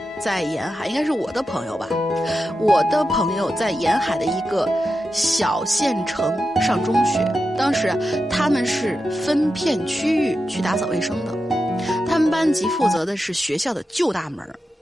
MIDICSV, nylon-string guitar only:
0, 0, Header, 1, 2, 480
1, 0, Start_track
1, 0, Key_signature, 4, "major"
1, 0, Tempo, 841515
1, 1070, Tempo, 789474
1, 1071, Time_signature, 12, 3, 24, 8
1, 2990, Tempo, 769231
1, 4910, Tempo, 750939
1, 8015, End_track
2, 0, Start_track
2, 0, Title_t, "Nylon-string guitar"
2, 0, Program_c, 0, 24
2, 0, Note_on_c, 0, 56, 36
2, 0, Note_on_c, 0, 64, 35
2, 58, Note_off_c, 0, 64, 0
2, 97, Note_on_c, 0, 68, 40
2, 181, Note_off_c, 0, 56, 0
2, 220, Note_on_c, 0, 64, 40
2, 297, Note_off_c, 0, 68, 0
2, 340, Note_on_c, 0, 56, 35
2, 418, Note_off_c, 0, 64, 0
2, 455, Note_on_c, 0, 68, 40
2, 539, Note_off_c, 0, 56, 0
2, 585, Note_on_c, 0, 64, 37
2, 657, Note_off_c, 0, 68, 0
2, 719, Note_on_c, 0, 56, 35
2, 782, Note_off_c, 0, 64, 0
2, 843, Note_on_c, 0, 73, 66
2, 844, Note_on_c, 0, 68, 38
2, 910, Note_off_c, 0, 56, 0
2, 966, Note_on_c, 0, 64, 37
2, 1029, Note_off_c, 0, 68, 0
2, 1066, Note_off_c, 0, 73, 0
2, 1077, Note_off_c, 0, 64, 0
2, 1085, Note_on_c, 0, 52, 73
2, 1088, Note_on_c, 0, 71, 91
2, 1206, Note_on_c, 0, 68, 59
2, 1313, Note_off_c, 0, 71, 0
2, 1319, Note_on_c, 0, 76, 89
2, 1326, Note_on_c, 0, 64, 53
2, 1395, Note_off_c, 0, 68, 0
2, 1442, Note_on_c, 0, 56, 56
2, 1515, Note_off_c, 0, 64, 0
2, 1550, Note_off_c, 0, 76, 0
2, 1559, Note_on_c, 0, 80, 94
2, 1563, Note_on_c, 0, 68, 60
2, 1634, Note_off_c, 0, 56, 0
2, 1685, Note_on_c, 0, 64, 56
2, 1754, Note_off_c, 0, 68, 0
2, 1791, Note_off_c, 0, 80, 0
2, 1813, Note_on_c, 0, 56, 55
2, 1813, Note_on_c, 0, 83, 90
2, 1875, Note_off_c, 0, 64, 0
2, 1924, Note_on_c, 0, 68, 58
2, 1998, Note_off_c, 0, 56, 0
2, 2036, Note_off_c, 0, 83, 0
2, 2051, Note_on_c, 0, 64, 53
2, 2054, Note_on_c, 0, 81, 93
2, 2113, Note_off_c, 0, 68, 0
2, 2169, Note_on_c, 0, 56, 53
2, 2236, Note_off_c, 0, 64, 0
2, 2273, Note_off_c, 0, 81, 0
2, 2275, Note_on_c, 0, 68, 54
2, 2275, Note_on_c, 0, 80, 86
2, 2354, Note_off_c, 0, 56, 0
2, 2395, Note_off_c, 0, 80, 0
2, 2406, Note_on_c, 0, 76, 80
2, 2408, Note_on_c, 0, 64, 52
2, 2467, Note_off_c, 0, 68, 0
2, 2499, Note_off_c, 0, 52, 0
2, 2521, Note_off_c, 0, 76, 0
2, 2525, Note_on_c, 0, 56, 57
2, 2526, Note_on_c, 0, 78, 99
2, 2593, Note_off_c, 0, 64, 0
2, 2636, Note_on_c, 0, 68, 54
2, 2711, Note_off_c, 0, 56, 0
2, 2749, Note_off_c, 0, 78, 0
2, 2762, Note_on_c, 0, 64, 54
2, 2766, Note_on_c, 0, 76, 88
2, 2826, Note_off_c, 0, 68, 0
2, 2878, Note_on_c, 0, 56, 53
2, 2947, Note_off_c, 0, 64, 0
2, 2999, Note_on_c, 0, 68, 58
2, 3066, Note_off_c, 0, 56, 0
2, 3117, Note_on_c, 0, 64, 57
2, 3187, Note_off_c, 0, 68, 0
2, 3218, Note_off_c, 0, 76, 0
2, 3224, Note_off_c, 0, 64, 0
2, 3226, Note_on_c, 0, 56, 51
2, 3227, Note_on_c, 0, 81, 91
2, 3347, Note_on_c, 0, 68, 61
2, 3419, Note_off_c, 0, 56, 0
2, 3457, Note_off_c, 0, 81, 0
2, 3462, Note_on_c, 0, 64, 52
2, 3465, Note_on_c, 0, 80, 72
2, 3540, Note_off_c, 0, 68, 0
2, 3582, Note_on_c, 0, 56, 51
2, 3658, Note_off_c, 0, 64, 0
2, 3698, Note_off_c, 0, 80, 0
2, 3709, Note_on_c, 0, 68, 55
2, 3711, Note_on_c, 0, 76, 85
2, 3778, Note_off_c, 0, 56, 0
2, 3829, Note_off_c, 0, 76, 0
2, 3829, Note_on_c, 0, 64, 54
2, 3831, Note_on_c, 0, 80, 83
2, 3902, Note_off_c, 0, 68, 0
2, 3939, Note_off_c, 0, 80, 0
2, 3940, Note_on_c, 0, 45, 69
2, 3941, Note_on_c, 0, 78, 100
2, 3950, Note_off_c, 0, 64, 0
2, 4062, Note_on_c, 0, 66, 58
2, 4063, Note_off_c, 0, 78, 0
2, 4066, Note_on_c, 0, 81, 85
2, 4179, Note_off_c, 0, 81, 0
2, 4181, Note_on_c, 0, 80, 90
2, 4184, Note_on_c, 0, 61, 55
2, 4258, Note_off_c, 0, 66, 0
2, 4303, Note_on_c, 0, 54, 56
2, 4306, Note_off_c, 0, 80, 0
2, 4309, Note_on_c, 0, 76, 86
2, 4380, Note_off_c, 0, 61, 0
2, 4431, Note_off_c, 0, 76, 0
2, 4431, Note_on_c, 0, 66, 60
2, 4433, Note_on_c, 0, 78, 88
2, 4501, Note_off_c, 0, 54, 0
2, 4559, Note_on_c, 0, 61, 55
2, 4626, Note_off_c, 0, 66, 0
2, 4664, Note_off_c, 0, 78, 0
2, 4672, Note_on_c, 0, 57, 58
2, 4672, Note_on_c, 0, 76, 88
2, 4748, Note_off_c, 0, 61, 0
2, 4795, Note_on_c, 0, 66, 58
2, 4863, Note_off_c, 0, 57, 0
2, 4900, Note_off_c, 0, 76, 0
2, 4917, Note_on_c, 0, 61, 55
2, 4921, Note_on_c, 0, 75, 86
2, 4983, Note_off_c, 0, 66, 0
2, 5036, Note_on_c, 0, 54, 58
2, 5104, Note_off_c, 0, 61, 0
2, 5158, Note_on_c, 0, 66, 61
2, 5221, Note_off_c, 0, 54, 0
2, 5271, Note_on_c, 0, 61, 57
2, 5341, Note_off_c, 0, 66, 0
2, 5353, Note_off_c, 0, 45, 0
2, 5369, Note_off_c, 0, 75, 0
2, 5376, Note_on_c, 0, 73, 85
2, 5381, Note_on_c, 0, 45, 62
2, 5457, Note_off_c, 0, 61, 0
2, 5507, Note_on_c, 0, 66, 54
2, 5627, Note_on_c, 0, 61, 55
2, 5695, Note_off_c, 0, 66, 0
2, 5747, Note_on_c, 0, 54, 53
2, 5815, Note_off_c, 0, 61, 0
2, 5868, Note_on_c, 0, 66, 57
2, 5936, Note_off_c, 0, 54, 0
2, 5988, Note_on_c, 0, 61, 57
2, 6057, Note_off_c, 0, 66, 0
2, 6106, Note_on_c, 0, 57, 53
2, 6178, Note_off_c, 0, 61, 0
2, 6224, Note_on_c, 0, 66, 58
2, 6298, Note_off_c, 0, 57, 0
2, 6315, Note_off_c, 0, 73, 0
2, 6339, Note_on_c, 0, 61, 53
2, 6418, Note_off_c, 0, 66, 0
2, 6463, Note_on_c, 0, 54, 54
2, 6536, Note_off_c, 0, 61, 0
2, 6584, Note_on_c, 0, 66, 56
2, 6585, Note_on_c, 0, 75, 81
2, 6659, Note_off_c, 0, 54, 0
2, 6709, Note_on_c, 0, 61, 51
2, 6781, Note_off_c, 0, 66, 0
2, 6805, Note_off_c, 0, 45, 0
2, 6821, Note_off_c, 0, 75, 0
2, 6830, Note_on_c, 0, 73, 77
2, 6831, Note_on_c, 0, 46, 70
2, 6832, Note_off_c, 0, 61, 0
2, 6961, Note_on_c, 0, 66, 54
2, 7064, Note_off_c, 0, 73, 0
2, 7076, Note_on_c, 0, 64, 52
2, 7081, Note_on_c, 0, 78, 84
2, 7152, Note_off_c, 0, 66, 0
2, 7191, Note_on_c, 0, 54, 55
2, 7269, Note_off_c, 0, 64, 0
2, 7310, Note_off_c, 0, 78, 0
2, 7319, Note_on_c, 0, 66, 58
2, 7323, Note_on_c, 0, 82, 93
2, 7386, Note_off_c, 0, 54, 0
2, 7441, Note_off_c, 0, 82, 0
2, 7443, Note_on_c, 0, 64, 49
2, 7510, Note_off_c, 0, 66, 0
2, 7555, Note_off_c, 0, 46, 0
2, 7558, Note_on_c, 0, 52, 52
2, 7561, Note_on_c, 0, 73, 89
2, 7630, Note_off_c, 0, 64, 0
2, 7688, Note_on_c, 0, 66, 53
2, 7747, Note_off_c, 0, 52, 0
2, 7786, Note_off_c, 0, 73, 0
2, 7802, Note_on_c, 0, 64, 49
2, 7803, Note_on_c, 0, 83, 84
2, 7871, Note_off_c, 0, 66, 0
2, 7912, Note_on_c, 0, 54, 50
2, 7913, Note_off_c, 0, 83, 0
2, 7916, Note_on_c, 0, 80, 82
2, 7988, Note_off_c, 0, 64, 0
2, 8015, Note_off_c, 0, 54, 0
2, 8015, Note_off_c, 0, 80, 0
2, 8015, End_track
0, 0, End_of_file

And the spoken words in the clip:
在沿海，应该是我的朋友吧？我的朋友在沿海的一个小县城上中学，当时他们是分片区域去打扫卫生的，他们班级负责的是学校的旧大门。